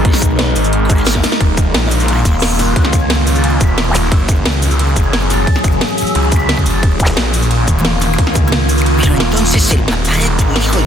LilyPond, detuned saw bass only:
\new Staff \with { instrumentName = "Detuned saw bass" } { \clef bass \time 4/4 \key ees \minor \tempo 4 = 177 ces,4. aes,,4. aes,,8 r8 | ees,,4 bes,,4. ees,,4. | des,2~ des,8 ees,,4. | ges,,4 des,4. ges,,4. |
r8 ges,,8 r4 des,4. ges,,8 | ees,,4 bes,,4. ees,,4. | des,2~ des,8 ees,,4. | aes,,4 ees,,4. aes,,4. | }